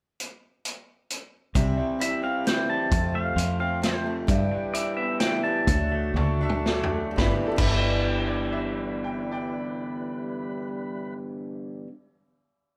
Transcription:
0.20 closed hi-hat medium
0.65 closed hi-hat medium
1.10 closed hi-hat medium
1.55 1.76 C2 loud
1.55 2.00 C3 medium
1.55 1.98 E3 medium
1.55 1.99 G3 medium
1.55 2.00 C4 medium
1.55 2.01 E4 loud
1.55 kick loud
1.55 closed hi-hat medium
1.77 2.68 G3 medium
1.99 2.23 E3 medium
1.99 2.23 G3 medium
1.99 2.22 C4 medium
1.99 2.21 E4 medium
1.99 2.22 E5 medium
1.99 closed hi-hat medium
2.22 2.44 G3 soft
2.22 2.45 C4 soft
2.22 2.45 E4 soft
2.22 2.47 F5 medium
2.44 2.68 E3 medium
2.44 2.69 G3 medium
2.44 2.67 C4 medium
2.44 2.66 E4 medium
2.44 2.69 G5 medium
2.44 snare medium
2.44 closed hi-hat medium
2.67 2.91 G3 soft
2.67 2.91 C4 medium
2.67 2.91 E4 medium
2.67 3.16 A5 loud
2.91 3.33 F2 loud
2.91 3.37 F2 medium
2.91 3.37 C3 medium
2.91 3.35 F3 medium
2.91 3.36 A3 medium
2.91 3.37 C4 medium
2.91 3.38 F4 medium
2.91 kick loud
2.91 closed hi-hat medium
3.14 4.04 A3 medium
3.14 3.59 F5 medium
3.36 4.23 F2 medium
3.36 3.59 F3 medium
3.36 3.60 A3 medium
3.36 3.59 C4 medium
3.36 3.58 F4 medium
3.36 closed hi-hat medium
3.59 3.81 F3 soft
3.59 3.82 A3 soft
3.59 3.83 C4 soft
3.59 3.82 F4 soft
3.59 3.83 F5 medium
3.82 4.05 F3 medium
3.82 4.05 A3 medium
3.82 4.05 C4 medium
3.82 4.04 F4 medium
3.82 4.15 C5 medium
3.82 snare medium
3.82 closed hi-hat medium
4.06 4.28 F3 soft
4.06 4.28 A3 soft
4.06 4.28 C4 soft
4.06 4.28 F4 medium
4.27 4.73 G2 medium
4.27 4.49 G2 loud
4.27 4.74 D3 medium
4.27 4.73 E3 medium
4.27 4.74 G3 medium
4.27 4.74 B3 medium
4.27 5.66 E4 medium
4.27 4.74 E4 medium
4.27 5.66 B4 medium
4.27 5.66 G5 medium
4.27 kick loud
4.27 closed hi-hat medium
4.52 5.43 G3 medium
4.74 5.19 E3 medium
4.74 5.20 G3 medium
4.74 5.21 B3 medium
4.74 5.21 E4 medium
4.74 4.96 D5 medium
4.74 closed hi-hat medium
4.97 5.67 B3 medium
4.97 5.18 E5 medium
5.20 5.44 E3 medium
5.20 5.44 G3 medium
5.20 5.44 B3 medium
5.20 5.42 E4 medium
5.20 5.42 G5 loud
5.20 snare medium
5.20 closed hi-hat medium
5.44 5.68 E3 soft
5.44 5.68 G3 soft
5.44 5.68 B3 medium
5.44 5.67 E4 medium
5.44 6.88 A5 loud
5.67 6.12 D2 medium
5.67 6.16 D3 medium
5.67 6.15 F#3 medium
5.67 6.15 A3 medium
5.67 7.17 D4 medium
5.67 6.15 D4 medium
5.67 6.16 F#4 medium
5.67 7.17 A4 medium
5.67 7.16 F#5 medium
5.67 kick loud
5.67 closed hi-hat medium
5.92 6.91 A3 medium
6.14 7.13 D2 medium
6.14 6.41 F#3 medium
6.14 6.41 A3 medium
6.14 6.40 D4 medium
6.14 6.39 F#4 medium
6.14 6.40 A5 medium
6.14 high tom medium
6.41 6.65 A3 soft
6.41 6.66 D4 medium
6.41 6.66 F#4 medium
6.41 6.66 E5 medium
6.50 mid tom medium
6.66 7.18 F#3 medium
6.66 7.18 A3 medium
6.66 7.19 D4 medium
6.66 7.19 F#4 medium
6.66 7.03 A4 medium
6.66 7.05 D5 medium
6.66 snare medium
6.83 floor tom medium
6.92 7.18 A3 medium
7.11 7.51 G2 medium
7.16 7.33 G1 medium
7.16 7.56 G2 medium
7.16 7.56 D3 medium
7.16 11.14 G3 medium
7.16 7.33 B5 medium
7.16 kick loud
7.16 snare medium
7.20 7.59 E3 medium
7.20 7.64 G3 medium
7.20 7.60 B3 loud
7.20 11.14 E4 medium
7.20 7.60 E4 loud
7.20 11.15 B4 medium
7.27 7.68 B3 medium
7.31 7.71 G4 medium
7.47 7.71 A4 loud
7.52 11.84 G2 medium
7.56 11.83 G1 medium
7.56 11.87 G2 medium
7.56 11.86 D3 medium
7.56 11.88 G3 loud
7.56 11.88 B3 loud
7.56 11.13 B5 medium
7.56 kick loud
7.56 crash medium
7.60 11.89 E3 medium
7.60 11.90 G3 medium
7.60 11.89 E4 loud
7.68 11.92 B3 medium
7.68 11.94 G4 medium
7.73 8.24 B4 medium
8.27 8.52 D5 medium
8.52 9.03 E5 medium
9.04 9.30 G5 medium
9.31 11.84 D5 medium
9.31 11.84 G5 medium

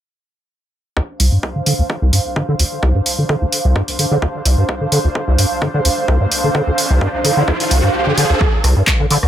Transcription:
0.97 1.01 D2 medium
0.97 9.28 D4 medium
0.97 kick loud
1.08 9.28 C5 medium
1.08 9.28 F5 medium
1.20 1.30 C2 loud
1.20 open hi-hat medium
1.32 1.38 G2 medium
1.43 kick medium
1.56 1.62 D3 medium
1.66 1.73 D3 loud
1.66 open hi-hat medium
1.79 1.82 D2 medium
1.90 kick loud
2.02 2.11 C2 medium
2.13 2.20 G2 medium
2.13 open hi-hat medium
2.36 2.43 D3 medium
2.36 kick loud
2.49 2.55 D3 loud
2.59 2.64 D2 medium
2.59 open hi-hat medium
2.83 2.93 C2 medium
2.83 kick loud
2.95 3.01 G2 medium
3.06 open hi-hat medium
3.18 3.24 D3 medium
3.29 3.36 D3 medium
3.29 kick loud
3.42 3.45 D2 medium
3.52 open hi-hat loud
3.65 3.74 C2 loud
3.76 3.83 G2 medium
3.76 kick loud
3.88 open hi-hat medium
3.99 4.06 D3 medium
3.99 open hi-hat loud
4.11 4.17 D3 loud
4.22 4.26 D2 medium
4.22 kick loud
4.45 4.56 C2 loud
4.45 open hi-hat loud
4.58 4.64 G2 medium
4.69 kick loud
4.69 riser medium
4.81 4.87 D3 medium
4.92 4.99 D3 medium
4.92 open hi-hat loud
5.04 5.08 D2 medium
5.15 kick loud
5.28 5.37 C2 loud
5.38 5.45 G2 medium
5.38 open hi-hat loud
5.62 5.69 D3 medium
5.62 kick loud
5.74 5.80 D3 loud
5.85 5.89 D2 medium
5.85 open hi-hat loud
6.08 6.18 C2 medium
6.08 kick loud
6.21 6.27 G2 medium
6.32 open hi-hat loud
6.44 6.50 D3 medium
6.55 6.62 D3 medium
6.55 kick loud
6.67 6.71 D2 medium
6.78 open hi-hat loud
6.90 6.99 C2 loud
7.01 7.08 G2 medium
7.01 kick loud
7.25 7.31 D3 medium
7.25 open hi-hat loud
7.37 7.43 D3 loud
7.48 7.52 D2 medium
7.48 kick loud
7.60 open hi-hat medium
7.71 7.81 C2 loud
7.71 open hi-hat loud
7.83 7.89 G2 medium
8.07 8.13 D3 medium
8.18 8.24 D3 loud
8.18 open hi-hat loud
8.30 8.34 D2 medium
8.41 8.45 D2 medium
8.41 kick loud
8.41 cross-stick medium
8.64 8.74 C2 loud
8.64 cross-stick soft
8.64 open hi-hat loud
8.76 8.82 G2 medium
8.87 kick loud
8.87 cross-stick medium
8.87 clap loud
9.00 9.06 D3 medium
9.11 9.17 D3 loud
9.11 open hi-hat loud
9.23 9.27 D2 medium
9.23 cross-stick soft

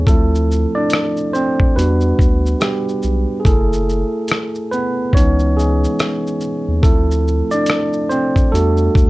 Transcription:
0.07 0.66 D2 loud
0.07 0.68 F3 medium
0.07 0.73 A3 medium
0.07 0.68 C4 soft
0.07 0.68 E4 medium
0.07 0.78 A4 medium
0.07 kick loud
0.07 closed hi-hat medium
0.07 shaker medium
0.35 shaker medium
0.52 shaker soft
0.75 1.31 D4 medium
0.75 1.35 D5 medium
0.90 cross-stick loud
0.90 closed hi-hat medium
0.90 shaker medium
1.17 shaker soft
1.33 1.74 C4 medium
1.33 1.77 C5 loud
1.33 shaker soft
1.60 kick medium
1.76 2.13 E2 loud
1.76 2.61 G3 medium
1.76 2.58 B3 medium
1.76 2.99 D4 soft
1.76 3.00 F#4 medium
1.76 2.63 B4 medium
1.76 closed hi-hat medium
1.76 shaker medium
2.01 shaker soft
2.19 2.55 D2 medium
2.19 kick medium
2.19 shaker soft
2.46 shaker soft
2.61 3.26 G3 medium
2.61 3.25 G4 medium
2.61 cross-stick loud
2.61 closed hi-hat medium
2.61 shaker medium
2.89 shaker soft
3.03 3.26 B1 loud
3.03 shaker soft
3.40 3.44 G#4 medium
3.45 4.04 F#1 loud
3.45 4.27 A3 medium
3.45 4.69 E4 medium
3.45 4.68 G#4 medium
3.45 4.26 A4 medium
3.45 kick loud
3.45 closed hi-hat medium
3.45 shaker medium
3.73 shaker medium
3.89 shaker soft
4.28 cross-stick loud
4.28 closed hi-hat medium
4.28 shaker medium
4.55 shaker soft
4.71 5.12 B3 medium
4.71 5.15 B4 medium
4.71 shaker soft
5.13 5.87 C#2 loud
5.13 5.75 E3 medium
5.13 5.75 B3 soft
5.13 5.55 C#4 medium
5.13 5.75 D#4 medium
5.13 5.58 C#5 medium
5.13 kick medium
5.13 closed hi-hat medium
5.13 shaker medium
5.39 shaker soft
5.57 6.38 G#3 medium
5.57 6.37 G#4 medium
5.57 shaker soft
5.84 shaker soft
5.99 cross-stick medium
5.99 closed hi-hat medium
5.99 shaker medium
6.27 shaker soft
6.41 shaker soft
6.68 6.82 D#2 medium
6.83 7.42 D2 medium
6.83 8.48 F3 medium
6.83 7.49 A3 medium
6.83 8.11 C4 soft
6.83 8.49 E4 medium
6.83 7.54 A4 medium
6.83 kick loud
6.83 closed hi-hat medium
6.83 shaker medium
7.11 shaker medium
7.28 shaker soft
7.51 8.07 D4 medium
7.51 8.11 D5 medium
7.51 shaker soft
7.66 cross-stick medium
7.66 closed hi-hat medium
7.66 shaker medium
7.93 shaker soft
8.09 8.50 C4 medium
8.09 8.53 C5 loud
8.09 shaker soft
8.36 kick medium
8.36 shaker soft
8.52 8.89 E2 loud
8.52 9.10 G3 medium
8.52 9.10 A3 medium
8.52 9.10 D4 medium
8.52 9.10 F#4 medium
8.52 9.10 A4 medium
8.52 closed hi-hat medium
8.52 shaker medium
8.77 shaker soft
8.95 9.10 D2 medium
8.95 kick medium
8.95 shaker soft

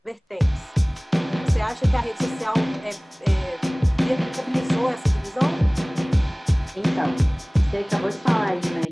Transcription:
0.41 kick medium
0.41 ride medium
0.41 shaker soft
0.76 kick medium
0.76 ride medium
0.76 shaker medium
0.96 ride soft
0.96 shaker soft
1.12 snare medium
1.12 ride medium
1.12 shaker soft
1.33 snare soft
1.48 kick medium
1.48 ride medium
1.48 shaker medium
1.69 shaker soft
1.84 kick loud
1.84 ride medium
1.84 shaker soft
2.20 snare soft
2.20 ride medium
2.20 shaker medium
2.40 shaker soft
2.55 snare loud
2.55 ride medium
2.55 shaker soft
2.74 ride soft
2.91 shaker medium
3.12 shaker soft
3.26 kick medium
3.26 ride medium
3.26 shaker soft
3.62 snare soft
3.62 ride medium
3.62 shaker medium
3.82 kick medium
3.82 shaker soft
3.98 snare loud
3.98 ride medium
3.98 shaker soft
4.19 snare soft
4.34 ride medium
4.34 shaker medium
4.54 snare medium
4.54 shaker soft
4.70 snare medium
4.70 ride medium
4.70 shaker soft
5.05 kick medium
5.05 ride medium
5.05 shaker medium
5.25 shaker soft
5.41 snare loud
5.41 ride medium
5.41 shaker soft
5.61 kick medium
5.76 snare soft
5.76 ride medium
5.76 shaker medium
5.96 snare soft
5.96 shaker medium
6.12 kick medium
6.12 ride medium
6.12 shaker soft
6.47 kick medium
6.47 ride medium
6.47 shaker medium
6.67 ride soft
6.67 shaker soft
6.84 snare medium
6.84 ride medium
6.84 shaker soft
7.05 snare soft
7.18 kick medium
7.18 ride medium
7.18 shaker medium
7.39 shaker soft
7.55 kick loud
7.55 ride medium
7.55 shaker soft
7.90 snare medium
7.90 ride medium
7.90 shaker medium
8.11 shaker soft
8.27 snare loud
8.27 ride medium
8.27 shaker soft
8.47 ride soft
8.63 snare soft
8.63 ride medium
8.63 shaker medium

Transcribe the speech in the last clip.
vertentes. Você acha que a rede social é, é viabilizou essa divisão? Então, você acabou de falar aí, né,